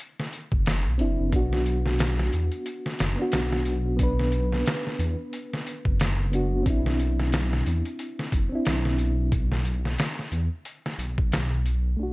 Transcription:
0.20 snare
0.33 closed hi-hat
0.52 detuned saw bass F#1, kick
0.66 snare, closed hi-hat
0.86 detuned saw bass B1
0.98 detuned saw bass F#1, reed electric piano C4 D4 E4, closed hi-hat
1.20 detuned saw bass F#1
1.30 detuned saw bass B1, reed electric piano B3 D4, kick, closed hi-hat
1.36 reed electric piano F#4
1.53 snare
1.66 closed hi-hat
1.86 snare
1.99 snare, closed hi-hat
2.19 snare
2.33 detuned saw bass E2, closed hi-hat
2.52 closed hi-hat
2.66 closed hi-hat
2.86 snare
2.99 detuned saw bass F#1, snare, closed hi-hat
3.16 reed electric piano B3 D4
3.22 reed electric piano F#4
3.32 detuned saw bass B1, snare, closed hi-hat
3.52 snare
3.65 closed hi-hat
3.97 reed electric piano B3 D4, kick, closed hi-hat
4.03 reed electric piano B4
4.19 snare
4.32 closed hi-hat
4.52 snare
4.66 snare, closed hi-hat
4.87 snare
4.99 detuned saw bass E2, closed hi-hat
5.33 closed hi-hat
5.53 snare
5.67 closed hi-hat
5.85 detuned saw bass F#1, kick
6.00 snare, closed hi-hat
6.32 reed electric piano B3 D4 F#4, closed hi-hat
6.63 detuned saw bass B1, reed electric piano C4 D4, kick, closed hi-hat
6.70 reed electric piano E4
6.86 snare
6.99 closed hi-hat
7.19 snare
7.32 snare, closed hi-hat
7.53 snare
7.66 detuned saw bass E2, closed hi-hat
7.85 closed hi-hat
7.99 closed hi-hat
8.19 snare
8.32 detuned saw bass F#1, kick, closed hi-hat
8.49 reed electric piano C4 D4
8.55 reed electric piano E4
8.65 detuned saw bass B1, snare, closed hi-hat
8.85 snare
8.99 closed hi-hat
9.32 kick, closed hi-hat
9.52 snare
9.65 closed hi-hat
9.85 snare
9.98 snare, closed hi-hat
10.19 snare
10.32 detuned saw bass E2, closed hi-hat
10.65 closed hi-hat
10.86 snare
10.98 detuned saw bass B1, closed hi-hat
11.18 kick
11.32 snare, closed hi-hat
11.66 closed hi-hat
11.97 detuned saw bass B1, reed electric piano A3 D4, closed hi-hat
12.03 reed electric piano F#4

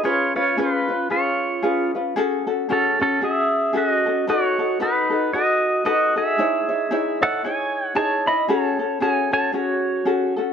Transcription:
0.03 ukulele C#4 F4 G#4 B4, pedal steel guitar F4 C#5
0.36 ukulele C#4 F4 B4, pedal steel guitar F4 C#5
0.57 ukulele C#4 F4 G#4 B4, pedal steel guitar F4 B4
0.88 ukulele C#4 F4 B4
1.10 ukulele C#4 F4 G#4 B4, pedal steel guitar F4 C#5
1.63 ukulele C#4 F4 G#4 B4
1.95 ukulele C#4 F4 B4
2.16 ukulele C#4 F#4 G#4 A4
2.47 ukulele C#4 F#4 A4
2.69 ukulele C#4 F#4 G#4 A4, pedal steel guitar C#4 A4
3.00 pedal steel guitar C#4 A4, ukulele C#4 F#4 A4
3.21 ukulele C#4 F#4 G#4, pedal steel guitar G#4 E5
3.73 ukulele C#4 F#4 G#4 A4
3.77 pedal steel guitar F#4 D#5
4.06 ukulele C#4 F#4 A4
4.27 ukulele D#4 F#4 A4 B4, pedal steel guitar F#4 C#5
4.59 ukulele D#4 F#4 A4
4.80 ukulele D#4 F#4 A4 B4, pedal steel guitar D#4 B4
5.10 ukulele D#4 F#4 A4
5.33 ukulele D#4 F#4 A4 B4, pedal steel guitar F#4 D#5
5.85 ukulele D#4 F#4 A4 B4, pedal steel guitar F#4 D#5
6.16 ukulele D#4 F#4 A4, pedal steel guitar G#4 E5
6.38 ukulele D#4 E4 G#4 C#5
6.69 ukulele D#4 E4 C#5
6.91 ukulele D#4 E4 G#4 C#5
7.21 ukulele D#4 E4 C#5, pedal steel guitar A4 F#5
7.44 ukulele D#4 E4 G#4 C#5, pedal steel guitar C#5 G#5
7.88 pedal steel guitar F#5
7.95 ukulele D#4 E4 G#4 C#5, pedal steel guitar C#5 A5
8.27 ukulele D#4 E4 C#5, pedal steel guitar D#5 B5
8.48 ukulele C#4 F#4 G#4 A4, pedal steel guitar C#5 A5
8.79 ukulele C#4 F#4 A4
9.00 ukulele C#4 F#4 G#4 A4, pedal steel guitar C#5 G#5
9.32 ukulele C#4 F#4 A4, pedal steel guitar C#5 A5
9.52 ukulele C#4 F#4 G#4 A4, pedal steel guitar F#4 C#5
10.05 ukulele C#4 F#4 G#4 A4
10.36 ukulele C#4 F#4 A4

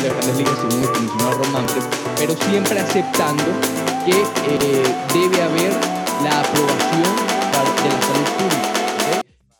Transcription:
Already playing: ambient pad E4 D5 G5, riser
0.10 grand piano B2 B3 F#4 A4 D5, closed hi-hat
0.22 ambient pad D4, open hi-hat, shaker
0.34 closed hi-hat, shaker
0.40 ambient pad B4
0.46 grand piano B2 B3 F#4 A4 D5, flute D6, snare, closed hi-hat, shaker
0.59 flute D6, closed hi-hat
0.71 open hi-hat, shaker
0.83 grand piano B2 B3 F#4 A4 D5, flute D6, closed hi-hat, shaker
0.88 ambient pad A5
0.95 snare, closed hi-hat, shaker
1.08 flute B5, closed hi-hat
1.19 grand piano B2 B3 F#4 A4 D5, open hi-hat, shaker
1.32 cross-stick, closed hi-hat, shaker
1.44 snare, closed hi-hat, shaker
1.56 grand piano B2 B3 F#4 A4 D5, closed hi-hat
1.68 grand piano B2 B3 F#4 A4 F#5, open hi-hat, shaker
1.81 closed hi-hat, shaker
1.93 snare, closed hi-hat, shaker
2.05 grand piano B2 B3 F#4 A4 E5, closed hi-hat
2.17 grand piano B3 F#4 A4 D5, open hi-hat, shaker
2.30 closed hi-hat, shaker
2.41 grand piano A2 C4 G4 A4 E5, ambient pad C4, snare, closed hi-hat, shaker
2.54 closed hi-hat
2.66 snare, open hi-hat, shaker
2.78 grand piano A2 C4 G4 A4 E5, ambient pad A4, closed hi-hat, shaker
2.90 flute G5, snare, closed hi-hat, shaker
3.14 grand piano A2 C4 G4 A4 E5, ambient pad G5, flute C6, snare, open hi-hat, shaker
3.27 closed hi-hat, shaker
3.39 grand piano A2 C4 G4 A4 E5, snare, closed hi-hat, shaker
3.63 snare, open hi-hat, shaker
3.76 grand piano A2 C4 G4 A4 E5, closed hi-hat, shaker
3.88 flute G5, snare, closed hi-hat, shaker
4.00 closed hi-hat
4.12 grand piano A2 C4 F#4 A4 E5, ambient pad D4, flute C6, snare, open hi-hat, shaker
4.25 closed hi-hat, shaker
4.34 grand piano A2 C4 F#4 A4 E5, ambient pad C5, snare, closed hi-hat, shaker
4.49 closed hi-hat
4.61 snare, open hi-hat, shaker
4.73 grand piano A2 C4 F#4 A4 E5, closed hi-hat, shaker
4.85 flute F#5, snare, closed hi-hat, shaker
5.00 ambient pad F#5
5.09 grand piano A2 C4 F#4 A4 E5, flute C6, snare, open hi-hat, shaker
5.22 closed hi-hat, shaker
5.34 grand piano A2 C4 F#4 A4 E5, snare, closed hi-hat, shaker
5.58 snare, open hi-hat, shaker
5.71 grand piano A2 C4 F#4 A4 E5, closed hi-hat, shaker
5.83 flute F#5, snare, closed hi-hat, shaker
5.95 closed hi-hat
6.07 grand piano A2 B3 G4 A4 E5, ambient pad E4, flute B5, snare, open hi-hat, shaker
6.20 closed hi-hat, shaker
6.31 grand piano A2 B3 G4 A4 E5, flute G5, snare, closed hi-hat, shaker
6.44 snare, closed hi-hat
6.56 flute B5, snare, open hi-hat, shaker
6.69 grand piano A2 B3 G4 A4 E5, snare, closed hi-hat, shaker
6.79 grand piano A2 B3 G4 A4 E5, ambient pad D5, flute G5, snare, closed hi-hat, shaker
6.93 ambient pad G5, snare
7.05 flute B5, snare, open hi-hat, shaker
7.17 grand piano A2 B3 G4 A4 E5, snare, closed hi-hat, shaker
7.29 grand piano A2 B3 G4 A4 E5, flute G5, snare, closed hi-hat, shaker
7.42 snare
7.53 flute B5, snare, open hi-hat, shaker
7.66 grand piano A2 B3 G4 A4 E5, snare, closed hi-hat, shaker
7.78 grand piano A2 B3 G4 A4 E5, flute G5, snare, closed hi-hat, shaker
7.91 snare, closed hi-hat
8.02 ambient pad D4, flute B5, snare, open hi-hat, shaker
8.15 grand piano A2 B3 F#4 A4 E5, snare, closed hi-hat, shaker
8.27 grand piano A2 B3 F#4 A4 E5, flute F#5, snare, closed hi-hat, shaker
8.39 snare, closed hi-hat
8.51 grand piano A2 B3 F#4 A4 E5, flute F#5, snare, open hi-hat, shaker
8.64 snare, closed hi-hat, shaker
8.75 grand piano A2 B3 F#4 A4 E5, ambient pad B4, flute F#5, snare, closed hi-hat, shaker
8.88 snare, closed hi-hat
9.00 grand piano A2 B3 F#4 A4 E5, flute F#5, snare, open hi-hat, shaker
9.13 snare, closed hi-hat, shaker

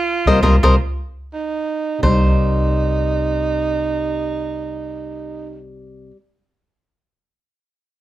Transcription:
Already playing: tenor saxophone F4
0.26 fingered electric bass C2, nylon-string guitar G3 A#3 C4, cavaquinho A#4 C5 D#5, surdo
0.43 fingered electric bass C2, nylon-string guitar G3 A#3 C4, cavaquinho A#4 C5 D#5, surdo
0.63 fingered electric bass C2, nylon-string guitar G3 A#3 C4, cavaquinho A#4 C5 D#5, surdo
1.33 tenor saxophone D#4
1.99 nylon-string guitar C3
2.03 fingered electric bass C2, nylon-string guitar G3, tenor saxophone D#4, cavaquinho C5, surdo
2.09 nylon-string guitar A#3
2.13 nylon-string guitar D#4

